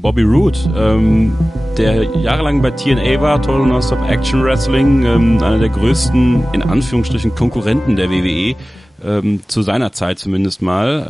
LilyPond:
<<
  \new Staff \with { instrumentName = "Analog synth pad" } { \time 4/4 \key c \lydian \tempo 4 = 100 << { b'1~ | b'1~ | b'1 | c''1 | } \\ { <e c'>1 | <g d'>1 | e1 | <fis d'>1 | } >> }
  \new Staff \with { instrumentName = "Synth arpeggio sound" } { \clef bass \time 4/4 \key c \lydian b,16 r16 c16 r16 e16 b,16 r16 c16 r16 e16 b,16 r16 c16 r16 e16 b,16 | r16 b,16 r16 c16 a,16 r16 b,16 r16 c16 a,16 r16 b,16 r16 c16 a,16 r16 | c16 r16 e16 b,16 r16 c16 r16 e16 b,16 r16 c16 r16 e16 b,16 r16 c16 | r16 d16 a,16 r16 c16 r16 d16 a,16 r16 c16 fis16 d16 d16 a,16 c16 c'16 | }
  \new Staff \with { instrumentName = "Sub bass" } { \clef bass \time 4/4 \key c \lydian c,2~ c,8 g,,4 a,,8~ | a,,8 r16 a,,8. a,,16 r16 a,,2 | c,2~ c,8 g,,4 d,8~ | d,8 r16 d,8. d,16 r16 d,2 | }
>>